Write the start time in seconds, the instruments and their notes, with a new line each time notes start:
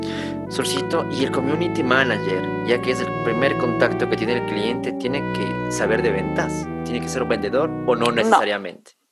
Already playing: tuba F#1, trombone A3, french horn section E4, euphonium E4, cornet A4
0.10 french horn section D4
0.46 tuba A1, trombone F#3, french horn section F#4, euphonium F#4, cornet B4
0.85 french horn section E4
1.23 euphonium F#4, cornet A4
1.96 trombone E3, french horn section F#4, euphonium F#4, cornet B4
2.34 trombone F#3, french horn section D4
2.72 tuba A#1, trombone G3, french horn section C#4, cornet C#5
3.11 trombone D#3, french horn section E4
3.50 trombone E3
3.87 trombone F#3, cornet G4
4.26 trombone G3, french horn section D#4, euphonium G4, cornet A#4
4.65 french horn section C#4
5.04 tuba B1, trombone F#3, french horn section B3, euphonium D#4, cornet B4
5.43 french horn section D#4
5.82 tuba D#2, euphonium C4, french horn section F#4, cornet A4
6.23 french horn section D#4
6.63 tuba E2, trombone E3, euphonium B3, french horn section E4, cornet G4
7.07 french horn section D4
7.47 tuba B1, trombone D#3, euphonium B3, french horn section D#4, cornet F#4